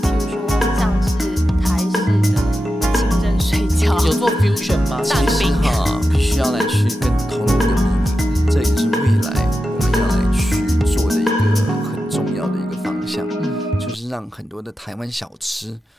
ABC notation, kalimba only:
X:1
M:4/4
L:1/16
Q:"Swing 16ths" 1/4=103
K:C#mix
V:1 name="Kalimba"
G, z G z B, F,3 D z F, F, F, G, D D | G, z G z B, E,3 D z G G, B, z3 | G, z G z B, E,3 D z G G, B, z3 | G, z G z A, F,3 D z G G, A, z3 |
G, z G z A, F,3 D z G G, A, z3 | G, z G z B, F,3 D z G G, B, z3 |]